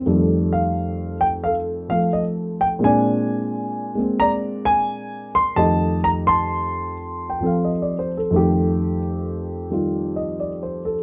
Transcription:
0.00 0.19 C4 soft
0.06 2.81 F2 medium
0.06 2.81 D#3 soft
0.06 2.82 G3 soft
0.06 1.90 A3 medium
0.53 1.17 F5 medium
1.21 1.26 G5 medium
1.44 2.78 A4 medium
1.44 1.54 F5 medium
1.89 2.81 F3 soft
1.89 2.82 A3 soft
1.89 2.11 F5 medium
2.13 2.23 D#5 medium
2.61 2.66 G5 medium
2.79 5.55 A#2 medium
2.79 3.94 G#3 soft
2.79 3.98 C4 soft
2.84 5.58 D4 medium
2.84 4.17 D5 medium
2.84 4.16 G#5 medium
3.95 5.56 G#3 soft
3.95 5.57 A#3 soft
3.95 5.58 C4 soft
4.20 5.54 D5 medium
4.20 4.30 A#5 medium
4.65 5.30 G#5 medium
5.35 5.55 C6 medium
5.56 8.29 F2 soft
5.56 8.31 D#3 soft
5.56 8.32 A3 soft
5.56 8.32 G4 medium
5.56 6.91 D#5 medium
5.56 6.00 A5 medium
6.04 6.09 A#5 medium
6.27 8.98 A5 medium
6.27 8.98 C6 medium
7.30 7.50 G5 soft
7.41 8.32 F3 soft
7.41 8.32 C4 soft
7.41 8.16 A4 soft
7.46 7.70 F5 soft
7.65 7.96 D#5 soft
7.82 8.11 D5 soft
7.99 8.19 C5 medium
8.17 8.40 A4 soft
8.31 11.02 F2 medium
8.31 9.68 D#3 soft
8.31 11.02 A3 soft
8.36 11.02 G4 medium
9.70 11.02 D#3 soft
9.70 11.02 G3 soft
9.70 11.02 F4 soft
10.16 10.52 D#5 soft
10.40 10.82 D5 soft
10.63 10.98 C5 soft
10.85 11.02 A4 soft

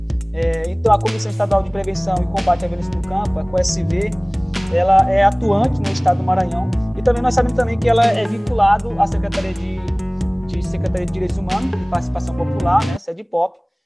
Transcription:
0.10 0.33 A1 loud
0.10 kick medium
0.21 closed hi-hat medium
0.32 0.42 C#2 loud
0.43 0.66 A1 loud
0.43 kick loud
0.53 closed hi-hat medium
0.64 0.85 E2 loud
0.64 closed hi-hat medium
0.86 1.49 A2 loud
0.86 kick medium
0.86 closed hi-hat medium
0.93 closed hi-hat medium
1.01 closed hi-hat medium
1.07 snare loud
1.07 clap medium
1.07 closed hi-hat medium
1.19 closed hi-hat medium
1.30 open hi-hat medium
1.51 1.96 F#1 loud
1.51 1.72 F#2 medium
1.51 kick loud
1.51 closed hi-hat medium
1.73 2.15 F#2 medium
1.84 closed hi-hat medium
1.95 2.07 E1 loud
1.95 3.04 E3 medium
2.06 2.16 F#1 loud
2.16 2.90 A1 loud
2.16 2.37 F#2 medium
2.16 kick medium
2.16 closed hi-hat medium
2.38 2.59 F#2 medium
2.38 snare loud
2.38 clap medium
2.38 closed hi-hat medium
2.60 3.24 F#2 medium
2.60 closed hi-hat medium
2.82 3.02 F#3 medium
2.93 3.24 F#1 loud
2.93 kick loud
3.04 4.12 F#3 medium
3.04 closed hi-hat medium
3.25 3.49 F#1 loud
3.25 3.46 F#2 medium
3.25 kick loud
3.25 closed hi-hat medium
3.47 3.57 E1 loud
3.47 3.89 F#2 medium
3.58 3.81 F#1 loud
3.58 kick medium
3.69 4.78 E3 medium
3.69 closed hi-hat medium
3.80 3.90 A2 loud
3.90 4.32 F#1 loud
3.90 4.11 F#2 medium
3.90 kick loud
4.01 closed hi-hat medium
4.12 4.33 F#2 medium
4.12 closed hi-hat medium
4.34 4.68 F#1 loud
4.34 4.99 F#2 medium
4.34 kick medium
4.34 closed hi-hat medium
4.55 4.76 F#3 medium
4.55 snare loud
4.55 clap medium
4.55 closed hi-hat medium
4.67 4.84 F#2 medium
4.67 closed hi-hat medium
4.77 4.99 F#3 medium
4.83 4.98 F#1 loud
4.99 5.44 B1 loud
4.99 5.20 B2 medium
4.99 kick loud
4.99 closed hi-hat medium
5.21 5.63 B2 medium
5.32 closed hi-hat medium
5.43 5.63 F#2 loud
5.43 6.29 D3 medium
5.64 6.37 F#2 loud
5.64 5.85 B2 medium
5.64 kick loud
5.64 closed hi-hat medium
5.86 6.07 B2 medium
5.86 snare loud
5.86 clap medium
5.86 closed hi-hat medium
6.08 6.73 B2 medium
6.08 closed hi-hat medium
6.30 6.50 F#3 medium
6.40 6.64 B1 loud
6.40 kick loud
6.51 6.73 F#3 medium
6.51 closed hi-hat medium
6.62 6.73 B2 loud
6.73 7.04 A1 loud
6.73 6.94 A2 loud
6.73 kick loud
6.73 closed hi-hat medium
6.95 7.37 A2 medium
7.06 7.29 A1 loud
7.06 kick medium
7.17 8.25 E3 medium
7.17 closed hi-hat medium
7.28 7.38 C#2 loud
7.38 7.62 A1 loud
7.38 7.59 A2 medium
7.38 kick loud
7.49 closed hi-hat medium
7.60 7.81 E2 medium
7.60 7.81 A2 medium
7.60 closed hi-hat medium
7.82 8.44 A2 loud
7.82 8.47 A2 medium
7.82 kick medium
7.82 closed hi-hat medium
7.89 closed hi-hat medium
7.96 closed hi-hat medium
8.03 8.24 G#3 medium
8.03 snare loud
8.03 clap medium
8.03 closed hi-hat medium
8.14 closed hi-hat medium
8.25 8.47 G#3 medium
8.25 cross-stick loud
8.25 open hi-hat medium
8.47 8.92 F#1 loud
8.47 8.67 F#2 medium
8.47 kick loud
8.47 closed hi-hat medium
8.69 9.11 F#2 medium
8.80 closed hi-hat medium
8.90 9.03 E1 loud
8.90 9.77 E3 medium
9.01 9.12 F#1 loud
9.12 9.85 A1 loud
9.12 9.32 F#2 medium
9.12 kick loud
9.12 closed hi-hat medium
9.33 9.54 F#2 medium
9.33 snare loud
9.33 clap medium
9.33 closed hi-hat medium
9.55 10.20 F#2 medium
9.55 closed hi-hat medium
9.77 9.98 F#3 medium
9.88 10.20 F#1 loud
9.88 kick loud
9.99 11.08 F#3 medium
9.99 closed hi-hat medium
10.21 10.44 F#1 loud
10.21 10.42 F#2 medium
10.21 kick loud
10.21 closed hi-hat medium
10.43 10.53 E1 loud
10.43 10.85 F#2 medium
10.54 10.77 F#1 loud
10.54 kick medium
10.64 11.73 E3 medium
10.64 closed hi-hat medium
10.75 10.86 A2 loud
10.86 11.28 F#1 loud
10.86 11.07 F#2 medium
10.86 kick loud
10.97 closed hi-hat medium
11.08 11.29 F#2 medium
11.08 closed hi-hat medium
11.30 11.64 F#1 loud
11.30 11.95 F#2 medium
11.30 kick medium
11.30 closed hi-hat medium
11.51 11.72 F#3 medium
11.51 snare loud
11.51 clap medium
11.51 closed hi-hat medium
11.62 11.80 F#2 loud
11.62 closed hi-hat medium
11.73 11.95 F#3 medium
11.73 cross-stick loud
11.79 11.94 F#1 loud
11.95 12.40 B1 loud
11.95 12.15 B2 medium
11.95 kick loud
11.95 closed hi-hat medium
11.95 swell medium
12.17 12.59 B2 medium
12.27 closed hi-hat medium
12.38 12.59 F#2 loud
12.38 12.97 D3 medium
12.60 12.97 F#2 loud
12.60 12.80 B2 medium
12.60 kick loud
12.60 closed hi-hat medium
12.81 12.97 B2 medium
12.81 snare loud
12.81 clap medium
12.81 closed hi-hat medium

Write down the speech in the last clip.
É, então, a Comissão Estadual de Prevenção e Combate à Violência no Campo, a COSV, ela é atuante no estado do Maranhão e também nós sabemos também que ela é vinculado à Secretaria de, de Secretaria de Direitos Humanos e Participação Popular, né, SEDPOP,